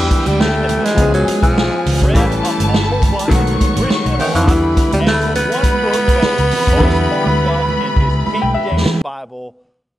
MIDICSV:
0, 0, Header, 1, 7, 480
1, 0, Start_track
1, 0, Tempo, 582524
1, 1768, Time_signature, 4, 2, 24, 8
1, 7431, End_track
2, 0, Start_track
2, 0, Title_t, "String section"
2, 0, Program_c, 0, 48
2, 0, Note_on_c, 0, 67, 82
2, 0, Note_on_c, 0, 79, 102
2, 791, Note_off_c, 0, 67, 0
2, 791, Note_off_c, 0, 79, 0
2, 808, Note_on_c, 0, 80, 91
2, 809, Note_on_c, 0, 68, 81
2, 1749, Note_off_c, 0, 80, 0
2, 1750, Note_off_c, 0, 68, 0
2, 1768, Note_on_c, 0, 69, 88
2, 1768, Note_on_c, 0, 81, 101
2, 2709, Note_off_c, 0, 69, 0
2, 2709, Note_off_c, 0, 81, 0
2, 2732, Note_on_c, 0, 85, 90
2, 2733, Note_on_c, 0, 73, 88
2, 3671, Note_off_c, 0, 73, 0
2, 3671, Note_off_c, 0, 85, 0
2, 3691, Note_on_c, 0, 83, 111
2, 3693, Note_on_c, 0, 71, 91
2, 7431, Note_off_c, 0, 71, 0
2, 7431, Note_off_c, 0, 83, 0
2, 7431, End_track
3, 0, Start_track
3, 0, Title_t, "Grand piano"
3, 0, Program_c, 1, 0
3, 0, Control_c, 1, 64, 127
3, 0, Note_on_c, 1, 52, 71
3, 0, Note_on_c, 1, 55, 61
3, 0, Note_on_c, 1, 59, 62
3, 0, Note_on_c, 1, 62, 63
3, 0, Note_on_c, 1, 67, 81
3, 772, Note_off_c, 1, 52, 0
3, 779, Note_on_c, 1, 53, 69
3, 780, Note_off_c, 1, 55, 0
3, 788, Note_off_c, 1, 59, 0
3, 794, Note_on_c, 1, 56, 62
3, 795, Note_off_c, 1, 62, 0
3, 803, Note_off_c, 1, 67, 0
3, 810, Note_on_c, 1, 59, 61
3, 820, Control_c, 1, 64, 0
3, 822, Note_on_c, 1, 61, 61
3, 837, Note_on_c, 1, 68, 72
3, 964, Control_c, 1, 64, 127
3, 1734, Note_off_c, 1, 53, 0
3, 1742, Note_off_c, 1, 56, 0
3, 1743, Note_on_c, 1, 52, 67
3, 1750, Note_off_c, 1, 59, 0
3, 1756, Note_off_c, 1, 61, 0
3, 1758, Note_on_c, 1, 55, 67
3, 1764, Note_off_c, 1, 68, 0
3, 1771, Note_on_c, 1, 57, 66
3, 1779, Control_c, 1, 64, 0
3, 1784, Note_on_c, 1, 61, 65
3, 1800, Note_on_c, 1, 67, 78
3, 1925, Control_c, 1, 64, 127
3, 2696, Note_off_c, 1, 52, 0
3, 2701, Note_on_c, 1, 51, 87
3, 2704, Note_off_c, 1, 55, 0
3, 2710, Note_off_c, 1, 57, 0
3, 2714, Note_on_c, 1, 54, 74
3, 2717, Note_off_c, 1, 61, 0
3, 2725, Note_off_c, 1, 67, 0
3, 2726, Note_on_c, 1, 57, 73
3, 2740, Control_c, 1, 64, 0
3, 2742, Note_on_c, 1, 59, 76
3, 2759, Note_on_c, 1, 66, 90
3, 2881, Control_c, 1, 64, 127
3, 3655, Note_off_c, 1, 51, 0
3, 3658, Note_on_c, 1, 50, 73
3, 3662, Note_off_c, 1, 54, 0
3, 3668, Note_off_c, 1, 57, 0
3, 3672, Note_on_c, 1, 52, 64
3, 3676, Note_off_c, 1, 59, 0
3, 3684, Note_off_c, 1, 66, 0
3, 3687, Note_on_c, 1, 55, 66
3, 3699, Control_c, 1, 64, 0
3, 3701, Note_on_c, 1, 59, 69
3, 3716, Note_on_c, 1, 64, 84
3, 3843, Control_c, 1, 64, 127
3, 5559, Note_off_c, 1, 50, 0
3, 5566, Note_off_c, 1, 52, 0
3, 5573, Note_off_c, 1, 55, 0
3, 5580, Note_off_c, 1, 59, 0
3, 5580, Note_on_c, 1, 50, 88
3, 5588, Note_off_c, 1, 64, 0
3, 5595, Note_on_c, 1, 52, 77
3, 5609, Note_on_c, 1, 55, 81
3, 5621, Note_on_c, 1, 59, 77
3, 5638, Note_on_c, 1, 64, 91
3, 6807, Note_on_c, 1, 83, 76
3, 6927, Note_off_c, 1, 83, 0
3, 6937, Note_on_c, 1, 79, 70
3, 7038, Note_off_c, 1, 79, 0
3, 7040, Note_on_c, 1, 76, 77
3, 7431, Note_off_c, 1, 50, 0
3, 7431, Note_off_c, 1, 52, 0
3, 7431, Note_off_c, 1, 55, 0
3, 7431, Note_off_c, 1, 59, 0
3, 7431, Note_off_c, 1, 64, 0
3, 7431, Note_off_c, 1, 76, 0
3, 7431, End_track
4, 0, Start_track
4, 0, Title_t, "Tenor saxophone"
4, 0, Program_c, 2, 66
4, 0, Note_on_c, 2, 52, 98
4, 226, Note_on_c, 2, 55, 100
4, 238, Note_off_c, 2, 52, 0
4, 334, Note_on_c, 2, 57, 111
4, 346, Note_off_c, 2, 55, 0
4, 696, Note_on_c, 2, 56, 104
4, 708, Note_off_c, 2, 57, 0
4, 935, Note_off_c, 2, 56, 0
4, 940, Note_on_c, 2, 54, 95
4, 1162, Note_off_c, 2, 54, 0
4, 1175, Note_on_c, 2, 53, 100
4, 1668, Note_on_c, 2, 54, 90
4, 1680, Note_off_c, 2, 53, 0
4, 1768, Note_off_c, 2, 54, 0
4, 1773, Note_on_c, 2, 52, 85
4, 2457, Note_off_c, 2, 52, 0
4, 3458, Note_on_c, 2, 51, 89
4, 3574, Note_off_c, 2, 51, 0
4, 3584, Note_on_c, 2, 52, 100
4, 4028, Note_off_c, 2, 52, 0
4, 4066, Note_on_c, 2, 55, 93
4, 4114, Note_off_c, 2, 55, 0
4, 4180, Note_on_c, 2, 57, 109
4, 4397, Note_off_c, 2, 57, 0
4, 4414, Note_on_c, 2, 59, 122
4, 7016, Note_off_c, 2, 59, 0
4, 7431, End_track
5, 0, Start_track
5, 0, Title_t, "Fingered electric bass"
5, 0, Program_c, 3, 33
5, 222, Note_on_c, 3, 38, 81
5, 639, Note_off_c, 3, 38, 0
5, 805, Note_on_c, 3, 37, 103
5, 1016, Note_off_c, 3, 37, 0
5, 1177, Note_on_c, 3, 35, 81
5, 1387, Note_off_c, 3, 35, 0
5, 1532, Note_on_c, 3, 37, 100
5, 1644, Note_off_c, 3, 37, 0
5, 1663, Note_on_c, 3, 49, 98
5, 1758, Note_off_c, 3, 49, 0
5, 1772, Note_on_c, 3, 33, 111
5, 1980, Note_off_c, 3, 33, 0
5, 2141, Note_on_c, 3, 31, 92
5, 2558, Note_off_c, 3, 31, 0
5, 2729, Note_on_c, 3, 35, 112
5, 2938, Note_off_c, 3, 35, 0
5, 3103, Note_on_c, 3, 33, 99
5, 3197, Note_off_c, 3, 33, 0
5, 3342, Note_on_c, 3, 35, 99
5, 3437, Note_off_c, 3, 35, 0
5, 3580, Note_on_c, 3, 41, 90
5, 3692, Note_off_c, 3, 41, 0
5, 3692, Note_on_c, 3, 40, 112
5, 3899, Note_off_c, 3, 40, 0
5, 4064, Note_on_c, 3, 38, 81
5, 4479, Note_off_c, 3, 38, 0
5, 5263, Note_on_c, 3, 37, 94
5, 5356, Note_off_c, 3, 37, 0
5, 5500, Note_on_c, 3, 41, 86
5, 5594, Note_off_c, 3, 41, 0
5, 5606, Note_on_c, 3, 40, 108
5, 5816, Note_off_c, 3, 40, 0
5, 5983, Note_on_c, 3, 38, 84
5, 6398, Note_off_c, 3, 38, 0
5, 6565, Note_on_c, 3, 37, 99
5, 6774, Note_off_c, 3, 37, 0
5, 6947, Note_on_c, 3, 35, 87
5, 7038, Note_off_c, 3, 35, 0
5, 7183, Note_on_c, 3, 40, 91
5, 7275, Note_off_c, 3, 40, 0
5, 7296, Note_on_c, 3, 52, 101
5, 7431, Note_off_c, 3, 52, 0
5, 7431, End_track
6, 0, Start_track
6, 0, Title_t, "Muted fingered electric bass strokes"
6, 5135, Note_on_c, 9, 29, 48
6, 5217, Note_off_c, 9, 29, 0
6, 6813, Note_on_c, 9, 29, 51
6, 6896, Note_off_c, 9, 29, 0
6, 7055, Note_on_c, 9, 29, 48
6, 7137, Note_off_c, 9, 29, 0
6, 7431, End_track
7, 0, Start_track
7, 0, Title_t, "Drums"
7, 83, Note_on_c, 9, 62, 36
7, 88, Note_on_c, 9, 42, 83
7, 89, Note_on_c, 9, 36, 102
7, 166, Note_off_c, 9, 62, 0
7, 170, Note_off_c, 9, 42, 0
7, 171, Note_off_c, 9, 36, 0
7, 212, Note_on_c, 9, 63, 82
7, 213, Note_on_c, 9, 42, 47
7, 295, Note_off_c, 9, 63, 0
7, 296, Note_off_c, 9, 42, 0
7, 335, Note_on_c, 9, 38, 111
7, 417, Note_off_c, 9, 38, 0
7, 568, Note_on_c, 9, 42, 81
7, 572, Note_on_c, 9, 62, 33
7, 572, Note_on_c, 9, 63, 73
7, 572, Note_on_c, 9, 64, 68
7, 650, Note_off_c, 9, 42, 0
7, 655, Note_off_c, 9, 62, 0
7, 655, Note_off_c, 9, 63, 0
7, 655, Note_off_c, 9, 64, 0
7, 704, Note_on_c, 9, 42, 59
7, 707, Note_on_c, 9, 38, 36
7, 786, Note_off_c, 9, 42, 0
7, 789, Note_off_c, 9, 38, 0
7, 804, Note_on_c, 9, 36, 91
7, 804, Note_on_c, 9, 42, 88
7, 811, Note_on_c, 9, 62, 31
7, 811, Note_on_c, 9, 63, 48
7, 886, Note_off_c, 9, 36, 0
7, 886, Note_off_c, 9, 42, 0
7, 894, Note_off_c, 9, 62, 0
7, 894, Note_off_c, 9, 63, 0
7, 937, Note_on_c, 9, 42, 38
7, 1019, Note_off_c, 9, 42, 0
7, 1053, Note_on_c, 9, 42, 83
7, 1057, Note_on_c, 9, 63, 70
7, 1135, Note_off_c, 9, 42, 0
7, 1139, Note_off_c, 9, 63, 0
7, 1175, Note_on_c, 9, 36, 100
7, 1180, Note_on_c, 9, 42, 63
7, 1257, Note_off_c, 9, 36, 0
7, 1262, Note_off_c, 9, 42, 0
7, 1299, Note_on_c, 9, 38, 111
7, 1382, Note_off_c, 9, 38, 0
7, 1535, Note_on_c, 9, 46, 85
7, 1536, Note_on_c, 9, 62, 39
7, 1536, Note_on_c, 9, 64, 85
7, 1618, Note_off_c, 9, 46, 0
7, 1618, Note_off_c, 9, 62, 0
7, 1618, Note_off_c, 9, 64, 0
7, 1663, Note_on_c, 9, 36, 89
7, 1672, Note_on_c, 9, 42, 57
7, 1746, Note_off_c, 9, 36, 0
7, 1755, Note_off_c, 9, 42, 0
7, 1765, Note_on_c, 9, 62, 39
7, 1772, Note_on_c, 9, 36, 127
7, 1776, Note_on_c, 9, 42, 91
7, 1847, Note_off_c, 9, 62, 0
7, 1854, Note_off_c, 9, 36, 0
7, 1858, Note_off_c, 9, 42, 0
7, 1908, Note_on_c, 9, 42, 38
7, 1991, Note_off_c, 9, 42, 0
7, 2015, Note_on_c, 9, 42, 81
7, 2098, Note_off_c, 9, 42, 0
7, 2128, Note_on_c, 9, 63, 85
7, 2141, Note_on_c, 9, 42, 49
7, 2210, Note_off_c, 9, 63, 0
7, 2224, Note_off_c, 9, 42, 0
7, 2252, Note_on_c, 9, 62, 38
7, 2261, Note_on_c, 9, 38, 112
7, 2335, Note_off_c, 9, 62, 0
7, 2343, Note_off_c, 9, 38, 0
7, 2483, Note_on_c, 9, 62, 32
7, 2483, Note_on_c, 9, 63, 73
7, 2483, Note_on_c, 9, 64, 68
7, 2489, Note_on_c, 9, 36, 99
7, 2492, Note_on_c, 9, 42, 83
7, 2566, Note_off_c, 9, 62, 0
7, 2566, Note_off_c, 9, 63, 0
7, 2566, Note_off_c, 9, 64, 0
7, 2571, Note_off_c, 9, 36, 0
7, 2575, Note_off_c, 9, 42, 0
7, 2629, Note_on_c, 9, 42, 61
7, 2712, Note_off_c, 9, 42, 0
7, 2725, Note_on_c, 9, 36, 92
7, 2727, Note_on_c, 9, 63, 48
7, 2729, Note_on_c, 9, 42, 93
7, 2808, Note_off_c, 9, 36, 0
7, 2810, Note_off_c, 9, 63, 0
7, 2811, Note_off_c, 9, 42, 0
7, 2859, Note_on_c, 9, 42, 36
7, 2941, Note_off_c, 9, 42, 0
7, 2969, Note_on_c, 9, 62, 32
7, 2969, Note_on_c, 9, 63, 77
7, 2973, Note_on_c, 9, 36, 89
7, 2974, Note_on_c, 9, 42, 86
7, 3052, Note_off_c, 9, 62, 0
7, 3052, Note_off_c, 9, 63, 0
7, 3055, Note_off_c, 9, 36, 0
7, 3056, Note_off_c, 9, 42, 0
7, 3102, Note_on_c, 9, 42, 64
7, 3184, Note_off_c, 9, 42, 0
7, 3217, Note_on_c, 9, 38, 117
7, 3299, Note_off_c, 9, 38, 0
7, 3345, Note_on_c, 9, 42, 38
7, 3427, Note_off_c, 9, 42, 0
7, 3453, Note_on_c, 9, 62, 39
7, 3453, Note_on_c, 9, 64, 90
7, 3457, Note_on_c, 9, 46, 84
7, 3535, Note_off_c, 9, 62, 0
7, 3535, Note_off_c, 9, 64, 0
7, 3539, Note_off_c, 9, 46, 0
7, 3593, Note_on_c, 9, 42, 58
7, 3675, Note_off_c, 9, 42, 0
7, 3684, Note_on_c, 9, 62, 37
7, 3691, Note_on_c, 9, 36, 124
7, 3694, Note_on_c, 9, 42, 96
7, 3767, Note_off_c, 9, 62, 0
7, 3773, Note_off_c, 9, 36, 0
7, 3776, Note_off_c, 9, 42, 0
7, 3922, Note_on_c, 9, 62, 37
7, 3929, Note_on_c, 9, 36, 102
7, 3929, Note_on_c, 9, 42, 86
7, 4005, Note_off_c, 9, 62, 0
7, 4012, Note_off_c, 9, 36, 0
7, 4012, Note_off_c, 9, 42, 0
7, 4052, Note_on_c, 9, 63, 79
7, 4056, Note_on_c, 9, 42, 48
7, 4135, Note_off_c, 9, 63, 0
7, 4139, Note_off_c, 9, 42, 0
7, 4175, Note_on_c, 9, 38, 116
7, 4175, Note_on_c, 9, 62, 38
7, 4257, Note_off_c, 9, 62, 0
7, 4258, Note_off_c, 9, 38, 0
7, 4296, Note_on_c, 9, 42, 39
7, 4379, Note_off_c, 9, 42, 0
7, 4410, Note_on_c, 9, 62, 30
7, 4410, Note_on_c, 9, 63, 70
7, 4410, Note_on_c, 9, 64, 68
7, 4411, Note_on_c, 9, 42, 78
7, 4493, Note_off_c, 9, 62, 0
7, 4493, Note_off_c, 9, 63, 0
7, 4493, Note_off_c, 9, 64, 0
7, 4494, Note_off_c, 9, 42, 0
7, 4546, Note_on_c, 9, 42, 57
7, 4628, Note_off_c, 9, 42, 0
7, 4642, Note_on_c, 9, 36, 97
7, 4643, Note_on_c, 9, 42, 91
7, 4649, Note_on_c, 9, 62, 31
7, 4649, Note_on_c, 9, 63, 47
7, 4725, Note_off_c, 9, 36, 0
7, 4726, Note_off_c, 9, 42, 0
7, 4732, Note_off_c, 9, 62, 0
7, 4732, Note_off_c, 9, 63, 0
7, 4889, Note_on_c, 9, 42, 81
7, 4893, Note_on_c, 9, 63, 72
7, 4971, Note_off_c, 9, 42, 0
7, 4976, Note_off_c, 9, 63, 0
7, 5011, Note_on_c, 9, 36, 98
7, 5014, Note_on_c, 9, 42, 64
7, 5093, Note_off_c, 9, 36, 0
7, 5096, Note_off_c, 9, 42, 0
7, 5128, Note_on_c, 9, 38, 116
7, 5211, Note_off_c, 9, 38, 0
7, 5256, Note_on_c, 9, 42, 39
7, 5339, Note_off_c, 9, 42, 0
7, 5365, Note_on_c, 9, 46, 90
7, 5376, Note_on_c, 9, 64, 87
7, 5448, Note_off_c, 9, 46, 0
7, 5459, Note_off_c, 9, 64, 0
7, 5498, Note_on_c, 9, 36, 91
7, 5504, Note_on_c, 9, 42, 57
7, 5581, Note_off_c, 9, 36, 0
7, 5586, Note_off_c, 9, 42, 0
7, 5606, Note_on_c, 9, 36, 126
7, 5606, Note_on_c, 9, 64, 83
7, 5688, Note_off_c, 9, 64, 0
7, 5689, Note_off_c, 9, 36, 0
7, 5968, Note_on_c, 9, 63, 81
7, 6050, Note_off_c, 9, 63, 0
7, 6331, Note_on_c, 9, 63, 68
7, 6331, Note_on_c, 9, 64, 70
7, 6414, Note_off_c, 9, 63, 0
7, 6414, Note_off_c, 9, 64, 0
7, 6563, Note_on_c, 9, 36, 88
7, 6572, Note_on_c, 9, 63, 47
7, 6645, Note_off_c, 9, 36, 0
7, 6655, Note_off_c, 9, 63, 0
7, 6811, Note_on_c, 9, 62, 34
7, 6811, Note_on_c, 9, 63, 72
7, 6894, Note_off_c, 9, 62, 0
7, 6894, Note_off_c, 9, 63, 0
7, 7044, Note_on_c, 9, 62, 29
7, 7126, Note_off_c, 9, 62, 0
7, 7296, Note_on_c, 9, 62, 39
7, 7296, Note_on_c, 9, 64, 86
7, 7299, Note_on_c, 9, 38, 117
7, 7378, Note_off_c, 9, 62, 0
7, 7378, Note_off_c, 9, 64, 0
7, 7381, Note_off_c, 9, 38, 0
7, 7431, End_track
0, 0, End_of_file